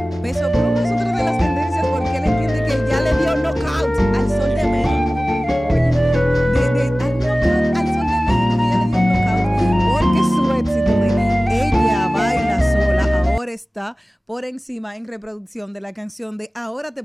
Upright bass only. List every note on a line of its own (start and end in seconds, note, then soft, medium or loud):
0.00 0.50 F2 medium
0.53 1.36 A#1 medium
1.39 2.22 F2 medium
2.26 3.08 A1 loud
3.12 3.94 D2 medium
3.98 4.80 G1 medium
4.84 5.66 D2 medium
5.70 6.52 E1 loud
6.56 7.38 B1 medium
7.42 8.24 D#2 loud
8.28 9.10 A#1 medium
9.14 9.96 G#1 loud
10.00 10.82 D#2 loud
10.86 11.68 G1 loud
11.72 12.54 D2 medium
12.59 13.38 C2 medium